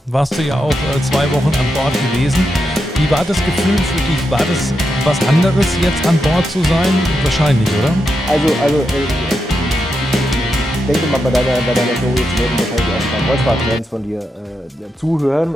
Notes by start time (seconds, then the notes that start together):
0.31 snare
0.51 mid tom
0.70 C2 C3 G3 C4, kick, ride
0.91 C2 C3 G3, ride
1.11 F2 F3 C4 F4, snare, ride
1.32 C2 C3 G3, ride
1.52 C2 C3 G3 C4, kick, ride
1.75 ride
1.92 A#2 A#3 F4 A#4, snare, ride
2.13 C2 C3 G3, ride
2.33 F2 F3 C4 F4, kick, ride
2.54 D#2 D#3 A#3 D#4, kick, ride
2.74 muted overdriven electric guitar stroke, muted picked electric bass stroke, muted distorted electric guitar stroke, snare, ride
2.95 C2 C3 G3 C4, kick, ride
3.16 muted overdriven electric guitar stroke, muted picked electric bass stroke, muted distorted electric guitar stroke, ride
3.34 F2 F3 C4 F4, kick, ride
3.39 C4 F4
3.57 snare, ride
3.76 C2 C3 G3 C4, kick, ride
3.97 C2 C3 G3 C4, kick, ride
4.17 C2 C3 G3, ride
4.37 F2 F3 C4 F4, snare, ride
4.58 C2 C3 G3, ride
4.78 C2 C3 G3 C4, kick, ride
5.01 ride
5.19 A#2 A#3 F4 A#4, snare, ride
5.41 C2 C3 G3, ride
5.60 F2 F3 C4 F4, kick, ride
5.82 D#2 D#3 A#3 D#4, kick, ride
6.03 muted overdriven electric guitar stroke, muted picked electric bass stroke, muted distorted electric guitar stroke, snare, ride
6.23 C2 C3 G3 C4, kick, ride
6.44 muted distorted electric guitar stroke, muted picked electric bass stroke, muted overdriven electric guitar stroke, ride
6.63 F2 F3 C4 F4, kick, ride
6.84 snare, ride
7.05 C2 C3 G3 C4, kick, ride
7.25 C2 C3 G3 C4, kick, ride
7.45 C2 C3 G3, ride
7.65 F2 F3 C4 F4, snare, ride
7.86 C2 C3 G3, ride
8.06 C2 C3 G3 C4, kick, ride
8.27 ride
8.47 A#2 A#3 F4 A#4, snare, ride
8.68 C2 C3 G3, ride
8.88 F2 F3 C4 F4, kick, ride
9.08 D#2 D#3 A#3 D#4, kick, ride
9.29 muted picked electric bass stroke, muted overdriven electric guitar stroke, muted distorted electric guitar stroke, snare, ride
9.50 F2 F3 C4 F4, kick, ride
9.70 D#2 D#3 A#3 D#4, kick, ride
9.91 C2 C3 G3 C4, ride
10.13 snare, ride
10.32 A#2 A#3 F4 A#4, kick, ride
10.53 C2 C3 G3 C4, kick, ride
10.73 C2 C3 G3, ride
10.94 F2 F3 C4 F4, snare, ride
11.15 C2 C3 G3, ride
11.35 C2 C3 G3 C4, kick, ride
11.55 ride
11.75 A#2 A#3 F4 A#4, snare, ride
11.96 C2 C3 G3, ride
12.16 F2 F3 C4 F4, kick, ride
12.37 D#2 D#3 A#3 D#4, kick, ride
12.58 muted distorted electric guitar stroke, muted overdriven electric guitar stroke, muted picked electric bass stroke, snare, ride
12.78 F2 F3 C4 F4, kick, ride
12.98 D#2 D#3 A#3 D#4, snare
13.18 C2 C3 G3 C4, high tom
13.40 mid tom
13.50 mid tom
13.60 A#2 A#3 F4 A#4, floor tom
13.71 floor tom